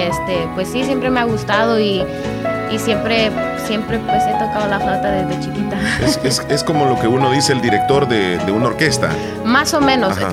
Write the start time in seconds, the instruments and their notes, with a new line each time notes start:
Already playing: nylon-string guitar G#3 E4 B4, string section B3 E4 D#6, tine electric piano C#4 E4 B4 D#6, alto flute E5, grand piano C#6
0.10 fingered electric bass C#2, grand piano B5, kick, closed hi-hat
0.30 fingered electric bass E2, nylon-string guitar E3 D4 G#4 C#5, tine electric piano D4 G#4 C#6, alto flute G#4, kick, closed hi-hat
0.35 string section F#4 G#4, tine electric piano F#5
0.57 closed hi-hat
0.80 fingered electric bass E2, nylon-string guitar D4 G#4 C#5, cross-stick, closed hi-hat
1.05 kick, closed hi-hat
1.28 fingered electric bass B1, nylon-string guitar B2, kick, closed hi-hat
1.52 nylon-string guitar D4 G#4, grand piano D5, cross-stick, closed hi-hat
1.76 closed hi-hat
1.99 fingered electric bass E2, grand piano C#5, kick, closed hi-hat
2.20 fingered electric bass A1, nylon-string guitar A3 C#4, string section B3 C#5, tine electric piano C#4 A4, alto flute A4, kick, cross-stick, closed hi-hat
2.24 nylon-string guitar F#4 B4, tine electric piano B4 F#5
2.45 grand piano E5, closed hi-hat
2.70 fingered electric bass A1, nylon-string guitar C#4 F#4 B4, closed hi-hat
2.92 grand piano D#5, kick, closed hi-hat
3.17 fingered electric bass E2, nylon-string guitar E3, kick, cross-stick, closed hi-hat
3.37 grand piano E5, closed hi-hat
3.42 nylon-string guitar C#4 F#4 B4
3.64 cross-stick, closed hi-hat
3.88 fingered electric bass C#2, nylon-string guitar A3 C#4 F#4, kick, closed hi-hat
4.09 fingered electric bass D#2, nylon-string guitar D#3, string section C#4 D#5, tine electric piano D#4 A4, alto flute B4, grand piano F#5, kick, closed hi-hat
4.13 tine electric piano C#5 F#5
4.33 grand piano G#5, closed hi-hat
4.59 fingered electric bass D#2, cross-stick, closed hi-hat
4.81 nylon-string guitar C4 F#4, grand piano F#5, kick, closed hi-hat
5.04 fingered electric bass D2, nylon-string guitar D3, string section C4 F#5 G#5, tine electric piano D4 C5 G#5, alto flute A4, kick, closed hi-hat
5.10 tine electric piano F#5
5.30 cross-stick, closed hi-hat
5.54 nylon-string guitar G#3 C4 F#4, closed hi-hat
5.78 fingered electric bass D2, kick, closed hi-hat
6.01 fingered electric bass C#2, nylon-string guitar C#3 E3 B3 D#4, string section B3 D#5, alto flute B4, tine electric piano C#5 D#5 B5, grand piano D#5, kick, cross-stick, closed hi-hat
6.25 closed hi-hat
6.49 grand piano E5, closed hi-hat
6.73 fingered electric bass G#1, nylon-string guitar E3 B3 D#4, grand piano F#5, kick, closed hi-hat
6.96 fingered electric bass G#1, nylon-string guitar G#2, kick, cross-stick, closed hi-hat
7.20 fingered electric bass G#1, grand piano G#5, closed hi-hat
7.44 nylon-string guitar E3 B3 D#4, cross-stick, closed hi-hat
7.67 grand piano F#5, kick, closed hi-hat
7.90 fingered electric bass F#2, nylon-string guitar F#3 A3 E4, string section A3 E5 G#5, tine electric piano F#4 E5, alto flute A4, kick, closed hi-hat
7.95 tine electric piano G#5
8.15 closed hi-hat
8.39 nylon-string guitar A3 E4, grand piano D#5, cross-stick, closed hi-hat
8.62 fingered electric bass C#2, grand piano C#5, kick, closed hi-hat
8.82 fingered electric bass B1, nylon-string guitar B2, tine electric piano D#4, string section D#4 G#4 C#5, alto flute G#4, kick, closed hi-hat
8.87 nylon-string guitar A3 D#4 G#4, tine electric piano C#5 G#5
9.08 fingered electric bass F#2, nylon-string guitar A3 D#4 G#4, cross-stick, closed hi-hat
9.34 closed hi-hat
9.57 kick, closed hi-hat
9.77 fingered electric bass E2, nylon-string guitar E3 C#4 F#4, string section G#3 F#4, tine electric piano E4 G#4 C#5, alto flute B4, kick, cross-stick, closed hi-hat
9.81 nylon-string guitar G#4, tine electric piano F#5, grand piano G#5
10.04 closed hi-hat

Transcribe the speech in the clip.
este, pues sí, siempre me ha gustado y... y siempre, siempre pues he tocado la flauta desde chiquita. Es, es- es como lo que uno dice el director de, de una orquesta. Más o menos, Ajá.